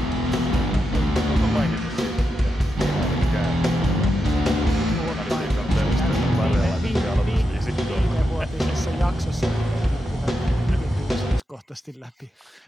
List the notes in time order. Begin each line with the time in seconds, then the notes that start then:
Already playing: E1 E2 B2 E3
0.12 ride
0.23 snare
0.32 snare, ride, tambourine
0.51 G1 G2 D3 G3, kick, ride, tambourine
0.73 muted distorted electric guitar stroke, muted picked electric bass stroke, kick, ride
0.92 D2 D3 A3 D4, kick, ride, tambourine
1.15 snare, ride, tambourine
1.35 A1 A2 E3 A3, kick, tambourine, crash
1.57 tambourine
1.77 ride
1.88 snare
1.98 snare, ride, tambourine
2.18 kick, ride, tambourine
2.39 kick, ride
2.60 kick, ride, tambourine
2.79 G1 G2 D3 G3, snare, ride, tambourine
3.00 E1 E2 B2 E3, ride, tambourine
3.21 E1 E2 B2 E3, kick, ride, tambourine
3.44 ride
3.64 snare, ride, tambourine
3.82 G1 G2 D3 G3, kick, ride, tambourine
4.03 muted distorted electric guitar stroke, muted picked electric bass stroke, kick, ride
4.24 D2 D3 A3 D4, kick, ride, tambourine
4.46 snare, ride, tambourine
4.64 A2 E3 A3, kick, crash
4.68 A1, tambourine
4.89 tambourine
5.08 ride
5.20 snare
5.30 snare, ride, tambourine
5.50 kick, ride, tambourine
5.69 G1 G2 D3 G3, kick, ride
5.88 B1 B2 F#3 B3, kick, ride
5.93 tambourine
6.10 E1 E2 B2 E3, snare, tambourine
6.23 high tom
6.33 mid tom, tambourine
6.44 floor tom
6.53 E1, kick, crash
6.72 E1, open hi-hat
6.95 E1, snare, open hi-hat
7.16 A#1, kick, open hi-hat
7.36 E1, kick, open hi-hat
7.58 G1, open hi-hat
7.68 snare
7.78 muted picked electric bass stroke, snare, open hi-hat
7.97 A1, kick, open hi-hat
8.09 snare
8.19 E1, kick, open hi-hat
8.40 open hi-hat
8.60 D2, snare, open hi-hat
8.81 E1, open hi-hat
9.01 E1, kick, open hi-hat
9.22 open hi-hat
9.42 A1, snare, open hi-hat
9.64 open hi-hat
9.76 snare
9.83 E1, kick, open hi-hat
10.05 E1, open hi-hat
10.27 E1, snare, open hi-hat
10.47 A#1, kick, open hi-hat
10.69 E1, kick, open hi-hat
10.89 G1, open hi-hat
11.10 muted picked electric bass stroke, snare, open hi-hat
11.31 A1, kick, open hi-hat